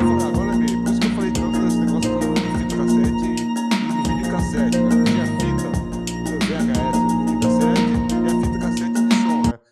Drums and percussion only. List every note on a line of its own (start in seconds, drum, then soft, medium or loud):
0.00 darbuka ka soft
0.00 darbuka tek medium
0.20 cabasa medium
0.34 kick loud
0.34 cabasa medium
0.53 cabasa soft
0.68 closed hi-hat medium
0.87 cabasa medium
1.02 snare loud
1.02 cabasa medium
1.21 cabasa soft
1.35 kick loud
1.35 closed hi-hat loud
1.54 cabasa medium
1.70 cabasa medium
1.88 cabasa soft
2.03 closed hi-hat medium
2.22 cabasa medium
2.36 snare loud
2.36 cabasa medium
2.55 kick loud
2.55 cabasa soft
2.70 closed hi-hat medium
2.89 cabasa medium
3.04 kick loud
3.04 cabasa medium
3.23 cabasa soft
3.37 closed hi-hat medium
3.57 cabasa medium
3.71 snare loud
3.71 cabasa medium
3.90 cabasa soft
4.05 kick loud
4.05 closed hi-hat medium
4.24 cabasa medium
4.39 kick loud
4.39 cabasa medium
4.58 cabasa soft
4.72 closed hi-hat medium
4.91 cabasa medium
5.06 snare loud
5.06 cabasa medium
5.25 cabasa soft
5.40 closed hi-hat medium
5.59 cabasa medium
5.74 kick loud
5.74 cabasa medium
5.93 cabasa soft
6.07 closed hi-hat medium
6.26 cabasa medium
6.41 snare loud
6.41 cabasa medium
6.60 cabasa soft
6.75 kick loud
6.75 closed hi-hat medium
6.94 cabasa medium
7.09 cabasa medium
7.28 cabasa soft
7.42 closed hi-hat medium
7.61 cabasa medium
7.76 snare loud
7.76 cabasa medium
7.94 kick loud
7.94 cabasa soft
8.10 closed hi-hat medium
8.29 cabasa medium
8.43 kick loud
8.43 cabasa medium
8.62 cabasa soft
8.77 closed hi-hat medium
8.96 cabasa medium
9.11 snare loud
9.11 cabasa medium
9.30 cabasa soft
9.44 kick loud
9.44 closed hi-hat medium